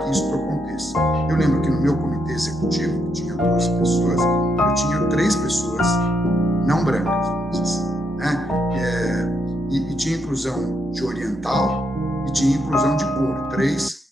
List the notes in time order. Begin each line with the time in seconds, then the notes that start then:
Already playing: G#1 G3 A#3 C4 D#4 G#4 A#4 C#5 D#5 F5 G5 G#5 A#5
0.15 G3 A#3 C4 D#4
0.95 D#2 C5 F5 G#5 C6
1.37 F3 G3 A#3 D#4
2.62 F3 G3 A#3 D#4
3.39 A#1 F4 A#4 D5 F5
3.80 F3 A#3 C4 D4
4.18 C5 F5 G#5 C6
4.59 C#2 D#5 G#5 C6 D#6
5.00 F3 A#3 C#4 D#4
5.79 A#1 F5 A#5 D6 F6
6.24 F3 G#3 C4 D4
7.06 D5 G5 A#5 D6
7.52 F3 G#3 C4 D4
8.49 A#1 A#4 D#5 G5 A#5
9.02 F3 A#3 C4 D4
10.55 F3 A#3 C4 D4
11.51 C2 C5 F5 G#5 C6
11.95 D#3
12.38 C4
12.73 D4 D#5 G#5 C6 D#6
13.16 C4
13.57 G3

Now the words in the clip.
que isso aconteça. Eu lembro que no meu comitê executivo, que tinha 12 pessoas, eu tinha três pessoas não brancas, vamos dizer assim. Né? É, e, e, tinha inclusão de oriental e tinha inclusão de cor, três